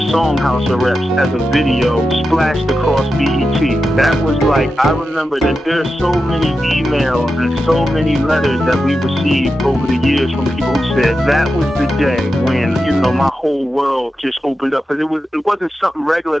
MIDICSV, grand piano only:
0, 0, Header, 1, 2, 480
1, 0, Start_track
1, 0, Key_signature, 3, "minor"
1, 0, Tempo, 288046
1, 1595, Time_signature, 4, 2, 24, 8
1, 22146, End_track
2, 0, Start_track
2, 0, Title_t, "Grand piano"
2, 0, Program_c, 0, 0
2, 141, Note_on_c, 0, 59, 70
2, 150, Note_on_c, 0, 71, 64
2, 152, Note_on_c, 0, 75, 65
2, 342, Note_off_c, 0, 59, 0
2, 348, Note_off_c, 0, 71, 0
2, 349, Note_off_c, 0, 75, 0
2, 386, Note_on_c, 0, 53, 81
2, 394, Note_on_c, 0, 65, 80
2, 395, Note_on_c, 0, 77, 77
2, 783, Note_off_c, 0, 53, 0
2, 788, Note_off_c, 0, 65, 0
2, 788, Note_off_c, 0, 77, 0
2, 863, Note_on_c, 0, 56, 73
2, 865, Note_on_c, 0, 68, 75
2, 872, Note_on_c, 0, 71, 73
2, 1261, Note_off_c, 0, 56, 0
2, 1262, Note_off_c, 0, 68, 0
2, 1267, Note_off_c, 0, 71, 0
2, 1353, Note_on_c, 0, 54, 78
2, 1356, Note_on_c, 0, 66, 73
2, 1369, Note_on_c, 0, 78, 82
2, 1748, Note_off_c, 0, 54, 0
2, 1750, Note_off_c, 0, 66, 0
2, 1757, Note_off_c, 0, 78, 0
2, 1837, Note_on_c, 0, 58, 73
2, 1845, Note_on_c, 0, 70, 68
2, 1851, Note_on_c, 0, 73, 68
2, 2033, Note_off_c, 0, 58, 0
2, 2038, Note_off_c, 0, 70, 0
2, 2041, Note_off_c, 0, 73, 0
2, 2072, Note_on_c, 0, 54, 76
2, 2077, Note_on_c, 0, 66, 82
2, 2082, Note_on_c, 0, 78, 77
2, 2270, Note_off_c, 0, 54, 0
2, 2273, Note_off_c, 0, 66, 0
2, 2276, Note_off_c, 0, 78, 0
2, 2318, Note_on_c, 0, 58, 69
2, 2323, Note_on_c, 0, 70, 72
2, 2334, Note_on_c, 0, 73, 67
2, 2711, Note_off_c, 0, 58, 0
2, 2714, Note_off_c, 0, 70, 0
2, 2721, Note_off_c, 0, 73, 0
2, 2810, Note_on_c, 0, 58, 69
2, 2815, Note_on_c, 0, 70, 82
2, 2819, Note_on_c, 0, 73, 78
2, 3198, Note_off_c, 0, 58, 0
2, 3201, Note_off_c, 0, 70, 0
2, 3203, Note_off_c, 0, 73, 0
2, 3284, Note_on_c, 0, 54, 84
2, 3287, Note_on_c, 0, 66, 89
2, 3291, Note_on_c, 0, 78, 88
2, 3478, Note_off_c, 0, 54, 0
2, 3480, Note_off_c, 0, 66, 0
2, 3482, Note_off_c, 0, 78, 0
2, 3520, Note_on_c, 0, 54, 84
2, 3533, Note_on_c, 0, 66, 81
2, 3536, Note_on_c, 0, 78, 86
2, 3913, Note_off_c, 0, 54, 0
2, 3920, Note_off_c, 0, 66, 0
2, 3922, Note_off_c, 0, 78, 0
2, 3999, Note_on_c, 0, 57, 68
2, 4005, Note_on_c, 0, 69, 71
2, 4011, Note_on_c, 0, 73, 65
2, 4195, Note_off_c, 0, 57, 0
2, 4198, Note_off_c, 0, 69, 0
2, 4202, Note_off_c, 0, 73, 0
2, 4236, Note_on_c, 0, 54, 89
2, 4240, Note_on_c, 0, 66, 87
2, 4242, Note_on_c, 0, 78, 76
2, 4630, Note_off_c, 0, 54, 0
2, 4633, Note_off_c, 0, 66, 0
2, 4634, Note_off_c, 0, 78, 0
2, 4708, Note_on_c, 0, 60, 74
2, 4711, Note_on_c, 0, 72, 76
2, 4719, Note_on_c, 0, 76, 81
2, 5106, Note_off_c, 0, 60, 0
2, 5108, Note_off_c, 0, 72, 0
2, 5112, Note_off_c, 0, 76, 0
2, 5203, Note_on_c, 0, 52, 83
2, 5206, Note_on_c, 0, 64, 86
2, 5216, Note_on_c, 0, 76, 83
2, 5594, Note_off_c, 0, 52, 0
2, 5596, Note_off_c, 0, 64, 0
2, 5602, Note_off_c, 0, 76, 0
2, 5687, Note_on_c, 0, 56, 76
2, 5689, Note_on_c, 0, 68, 76
2, 5695, Note_on_c, 0, 71, 80
2, 5880, Note_off_c, 0, 56, 0
2, 5882, Note_off_c, 0, 68, 0
2, 5885, Note_off_c, 0, 71, 0
2, 5922, Note_on_c, 0, 64, 81
2, 5923, Note_on_c, 0, 52, 71
2, 5932, Note_on_c, 0, 76, 85
2, 6117, Note_off_c, 0, 64, 0
2, 6118, Note_off_c, 0, 52, 0
2, 6123, Note_off_c, 0, 76, 0
2, 6147, Note_on_c, 0, 56, 79
2, 6154, Note_on_c, 0, 68, 69
2, 6163, Note_on_c, 0, 71, 69
2, 6545, Note_off_c, 0, 56, 0
2, 6549, Note_off_c, 0, 68, 0
2, 6554, Note_off_c, 0, 71, 0
2, 6630, Note_on_c, 0, 56, 83
2, 6633, Note_on_c, 0, 68, 72
2, 6642, Note_on_c, 0, 71, 77
2, 7027, Note_off_c, 0, 56, 0
2, 7029, Note_off_c, 0, 68, 0
2, 7034, Note_off_c, 0, 71, 0
2, 7119, Note_on_c, 0, 50, 85
2, 7124, Note_on_c, 0, 62, 84
2, 7136, Note_on_c, 0, 74, 89
2, 7315, Note_off_c, 0, 50, 0
2, 7318, Note_off_c, 0, 62, 0
2, 7325, Note_off_c, 0, 74, 0
2, 7351, Note_on_c, 0, 66, 107
2, 7353, Note_on_c, 0, 62, 97
2, 7354, Note_on_c, 0, 68, 101
2, 7507, Note_off_c, 0, 66, 0
2, 7509, Note_off_c, 0, 62, 0
2, 7509, Note_off_c, 0, 68, 0
2, 7593, Note_on_c, 0, 62, 94
2, 7598, Note_on_c, 0, 68, 90
2, 7601, Note_on_c, 0, 66, 95
2, 7749, Note_off_c, 0, 62, 0
2, 7752, Note_off_c, 0, 68, 0
2, 7753, Note_off_c, 0, 66, 0
2, 8070, Note_on_c, 0, 68, 91
2, 8071, Note_on_c, 0, 62, 96
2, 8078, Note_on_c, 0, 66, 86
2, 8226, Note_off_c, 0, 68, 0
2, 8227, Note_off_c, 0, 62, 0
2, 8231, Note_off_c, 0, 66, 0
2, 9019, Note_on_c, 0, 61, 88
2, 9021, Note_on_c, 0, 65, 100
2, 9025, Note_on_c, 0, 69, 98
2, 9180, Note_off_c, 0, 61, 0
2, 9181, Note_off_c, 0, 65, 0
2, 9184, Note_off_c, 0, 69, 0
2, 9514, Note_on_c, 0, 64, 70
2, 9516, Note_on_c, 0, 52, 67
2, 9519, Note_on_c, 0, 76, 71
2, 9909, Note_off_c, 0, 64, 0
2, 9910, Note_off_c, 0, 52, 0
2, 9912, Note_off_c, 0, 76, 0
2, 9995, Note_on_c, 0, 54, 69
2, 9999, Note_on_c, 0, 66, 75
2, 10004, Note_on_c, 0, 78, 67
2, 10389, Note_off_c, 0, 54, 0
2, 10392, Note_off_c, 0, 66, 0
2, 10394, Note_off_c, 0, 78, 0
2, 10466, Note_on_c, 0, 52, 77
2, 10475, Note_on_c, 0, 64, 75
2, 10483, Note_on_c, 0, 76, 70
2, 10667, Note_off_c, 0, 52, 0
2, 10672, Note_off_c, 0, 64, 0
2, 10677, Note_off_c, 0, 76, 0
2, 10703, Note_on_c, 0, 49, 79
2, 10705, Note_on_c, 0, 61, 76
2, 10712, Note_on_c, 0, 73, 69
2, 11102, Note_off_c, 0, 49, 0
2, 11103, Note_off_c, 0, 61, 0
2, 11107, Note_off_c, 0, 73, 0
2, 11180, Note_on_c, 0, 50, 74
2, 11180, Note_on_c, 0, 62, 84
2, 11189, Note_on_c, 0, 74, 89
2, 11383, Note_off_c, 0, 62, 0
2, 11384, Note_off_c, 0, 50, 0
2, 11388, Note_off_c, 0, 74, 0
2, 11426, Note_on_c, 0, 54, 73
2, 11435, Note_on_c, 0, 66, 74
2, 11439, Note_on_c, 0, 78, 68
2, 11824, Note_off_c, 0, 54, 0
2, 11829, Note_off_c, 0, 66, 0
2, 11831, Note_off_c, 0, 78, 0
2, 11893, Note_on_c, 0, 50, 79
2, 11904, Note_on_c, 0, 62, 83
2, 11912, Note_on_c, 0, 74, 85
2, 12099, Note_off_c, 0, 50, 0
2, 12105, Note_off_c, 0, 62, 0
2, 12110, Note_off_c, 0, 74, 0
2, 12143, Note_on_c, 0, 56, 73
2, 12147, Note_on_c, 0, 68, 65
2, 12148, Note_on_c, 0, 80, 69
2, 12345, Note_off_c, 0, 56, 0
2, 12347, Note_off_c, 0, 68, 0
2, 12348, Note_off_c, 0, 80, 0
2, 12379, Note_on_c, 0, 71, 75
2, 12381, Note_on_c, 0, 59, 80
2, 12384, Note_on_c, 0, 83, 73
2, 12779, Note_off_c, 0, 71, 0
2, 12780, Note_off_c, 0, 59, 0
2, 12782, Note_off_c, 0, 83, 0
2, 12852, Note_on_c, 0, 49, 92
2, 12855, Note_on_c, 0, 61, 82
2, 12860, Note_on_c, 0, 73, 83
2, 13255, Note_off_c, 0, 49, 0
2, 13257, Note_off_c, 0, 61, 0
2, 13260, Note_off_c, 0, 73, 0
2, 13339, Note_on_c, 0, 52, 77
2, 13347, Note_on_c, 0, 64, 70
2, 13354, Note_on_c, 0, 76, 69
2, 13739, Note_off_c, 0, 52, 0
2, 13743, Note_off_c, 0, 64, 0
2, 13747, Note_off_c, 0, 76, 0
2, 13830, Note_on_c, 0, 56, 70
2, 13834, Note_on_c, 0, 68, 70
2, 13837, Note_on_c, 0, 80, 66
2, 14225, Note_off_c, 0, 56, 0
2, 14227, Note_off_c, 0, 68, 0
2, 14229, Note_off_c, 0, 80, 0
2, 14329, Note_on_c, 0, 64, 83
2, 14330, Note_on_c, 0, 52, 79
2, 14339, Note_on_c, 0, 76, 84
2, 14519, Note_off_c, 0, 64, 0
2, 14520, Note_off_c, 0, 52, 0
2, 14525, Note_off_c, 0, 76, 0
2, 14555, Note_on_c, 0, 49, 72
2, 14561, Note_on_c, 0, 61, 79
2, 14567, Note_on_c, 0, 73, 76
2, 14947, Note_off_c, 0, 49, 0
2, 14951, Note_off_c, 0, 61, 0
2, 14954, Note_off_c, 0, 73, 0
2, 15040, Note_on_c, 0, 61, 88
2, 15045, Note_on_c, 0, 49, 80
2, 15052, Note_on_c, 0, 73, 82
2, 15234, Note_off_c, 0, 61, 0
2, 15236, Note_off_c, 0, 49, 0
2, 15241, Note_off_c, 0, 73, 0
2, 15279, Note_on_c, 0, 64, 71
2, 15286, Note_on_c, 0, 52, 72
2, 15287, Note_on_c, 0, 76, 69
2, 15669, Note_off_c, 0, 64, 0
2, 15673, Note_off_c, 0, 52, 0
2, 15674, Note_off_c, 0, 76, 0
2, 15766, Note_on_c, 0, 51, 80
2, 15766, Note_on_c, 0, 63, 81
2, 15770, Note_on_c, 0, 75, 82
2, 15957, Note_off_c, 0, 51, 0
2, 15957, Note_off_c, 0, 63, 0
2, 15959, Note_off_c, 0, 75, 0
2, 15989, Note_on_c, 0, 54, 68
2, 16005, Note_on_c, 0, 66, 67
2, 16006, Note_on_c, 0, 78, 66
2, 16186, Note_off_c, 0, 54, 0
2, 16196, Note_off_c, 0, 66, 0
2, 16197, Note_off_c, 0, 78, 0
2, 16231, Note_on_c, 0, 57, 68
2, 16239, Note_on_c, 0, 69, 70
2, 16247, Note_on_c, 0, 81, 77
2, 16624, Note_off_c, 0, 57, 0
2, 16629, Note_off_c, 0, 69, 0
2, 16633, Note_off_c, 0, 81, 0
2, 16713, Note_on_c, 0, 52, 80
2, 16716, Note_on_c, 0, 64, 75
2, 16724, Note_on_c, 0, 76, 80
2, 17105, Note_off_c, 0, 52, 0
2, 17107, Note_off_c, 0, 64, 0
2, 17112, Note_off_c, 0, 76, 0
2, 17208, Note_on_c, 0, 56, 79
2, 17208, Note_on_c, 0, 68, 71
2, 17215, Note_on_c, 0, 80, 76
2, 17594, Note_off_c, 0, 56, 0
2, 17594, Note_off_c, 0, 68, 0
2, 17597, Note_off_c, 0, 80, 0
2, 17682, Note_on_c, 0, 59, 80
2, 17684, Note_on_c, 0, 71, 73
2, 17687, Note_on_c, 0, 83, 74
2, 18070, Note_off_c, 0, 59, 0
2, 18071, Note_off_c, 0, 71, 0
2, 18072, Note_off_c, 0, 83, 0
2, 18151, Note_on_c, 0, 56, 84
2, 18158, Note_on_c, 0, 68, 71
2, 18161, Note_on_c, 0, 80, 76
2, 18347, Note_off_c, 0, 56, 0
2, 18351, Note_off_c, 0, 68, 0
2, 18352, Note_off_c, 0, 80, 0
2, 18379, Note_on_c, 0, 52, 71
2, 18385, Note_on_c, 0, 64, 78
2, 18389, Note_on_c, 0, 76, 72
2, 18776, Note_off_c, 0, 52, 0
2, 18779, Note_off_c, 0, 64, 0
2, 18782, Note_off_c, 0, 76, 0
2, 18853, Note_on_c, 0, 65, 81
2, 18855, Note_on_c, 0, 53, 91
2, 18863, Note_on_c, 0, 77, 85
2, 19055, Note_off_c, 0, 65, 0
2, 19057, Note_off_c, 0, 53, 0
2, 19062, Note_off_c, 0, 77, 0
2, 19091, Note_on_c, 0, 56, 71
2, 19097, Note_on_c, 0, 68, 75
2, 19103, Note_on_c, 0, 80, 82
2, 19491, Note_off_c, 0, 56, 0
2, 19495, Note_off_c, 0, 68, 0
2, 19498, Note_off_c, 0, 80, 0
2, 19588, Note_on_c, 0, 53, 79
2, 19589, Note_on_c, 0, 65, 86
2, 19599, Note_on_c, 0, 77, 88
2, 19785, Note_off_c, 0, 53, 0
2, 19785, Note_off_c, 0, 65, 0
2, 19791, Note_off_c, 0, 77, 0
2, 19830, Note_on_c, 0, 56, 68
2, 19837, Note_on_c, 0, 68, 69
2, 19848, Note_on_c, 0, 80, 70
2, 20025, Note_off_c, 0, 56, 0
2, 20029, Note_off_c, 0, 68, 0
2, 20036, Note_off_c, 0, 80, 0
2, 20068, Note_on_c, 0, 59, 74
2, 20074, Note_on_c, 0, 71, 76
2, 20074, Note_on_c, 0, 83, 69
2, 20461, Note_off_c, 0, 59, 0
2, 20464, Note_off_c, 0, 71, 0
2, 20465, Note_off_c, 0, 83, 0
2, 20549, Note_on_c, 0, 49, 96
2, 20558, Note_on_c, 0, 61, 85
2, 20560, Note_on_c, 0, 73, 90
2, 20942, Note_off_c, 0, 49, 0
2, 20947, Note_off_c, 0, 61, 0
2, 20948, Note_off_c, 0, 73, 0
2, 21036, Note_on_c, 0, 52, 79
2, 21042, Note_on_c, 0, 64, 78
2, 21052, Note_on_c, 0, 76, 77
2, 21426, Note_off_c, 0, 52, 0
2, 21429, Note_off_c, 0, 64, 0
2, 21435, Note_off_c, 0, 76, 0
2, 21517, Note_on_c, 0, 54, 74
2, 21521, Note_on_c, 0, 66, 80
2, 21530, Note_on_c, 0, 78, 76
2, 21906, Note_off_c, 0, 54, 0
2, 21909, Note_off_c, 0, 66, 0
2, 21914, Note_off_c, 0, 78, 0
2, 21981, Note_on_c, 0, 52, 82
2, 21982, Note_on_c, 0, 64, 78
2, 21995, Note_on_c, 0, 76, 81
2, 22146, Note_off_c, 0, 52, 0
2, 22146, Note_off_c, 0, 64, 0
2, 22146, Note_off_c, 0, 76, 0
2, 22146, End_track
0, 0, End_of_file